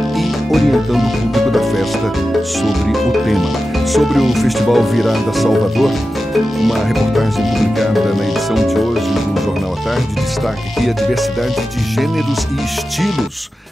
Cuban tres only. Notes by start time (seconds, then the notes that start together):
Already playing: C5
0.14 A4
0.34 F4
0.54 C4
0.74 A4
0.94 F4
1.34 C#4
1.54 C#4
1.94 E4
2.14 C#5
2.54 G4
2.94 C5
3.35 A4
3.55 F4
3.74 C4
3.94 A4
4.15 F4
4.55 C#4
4.75 C#4
5.15 E4
5.35 C#5
5.75 G4
6.16 C5
6.56 A4
6.76 F4
6.96 C4
7.15 A4
7.36 F4
7.76 C#4
7.96 C#4
8.36 E4
8.56 C#5
8.96 G4
9.36 C5
9.77 A4
10.17 C4
10.57 F4
10.97 C#4
11.17 C#4
11.58 G4
11.98 E4
12.38 G4
12.58 F4
12.98 A4